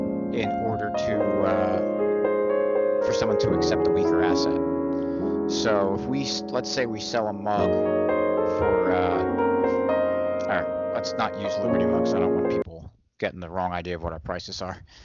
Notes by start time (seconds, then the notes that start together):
Already playing: A#2 F3 G#3 C#4 C5
0.44 F5
0.94 D#5
1.11 G#3 A#3 D#4 C#5
1.20 C5
1.48 C#5
1.73 F4
1.99 G#4
2.24 C5
2.49 C#5
2.75 C5
3.01 A#4
3.28 G#4
3.48 E2 D3 E3 F#3 G#4
3.53 F#4
3.79 G#4
4.05 E4
4.30 C#4
5.19 F#3 G#3 E4 G#4
7.56 F#2 F#3 A#3 D#4 G#4 D#5
7.85 C#5
8.09 C5
8.37 A4
8.62 A#4
8.86 C#4
9.12 F#4
9.27 A#3 C4 F#4 A#4
9.38 A#4
9.64 C5
9.89 D#5
11.44 D#5
11.62 A#2 F3
11.68 A#3 C#4 C#5
11.73 G#4
11.93 F4
12.17 G#4
12.45 C5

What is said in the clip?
in order to uh, for someone to accept the weaker asset. So if we let's say we sell a mug for uh, or let's not use Liberty mugs. I don't want people getting the wrong idea of what our prices are.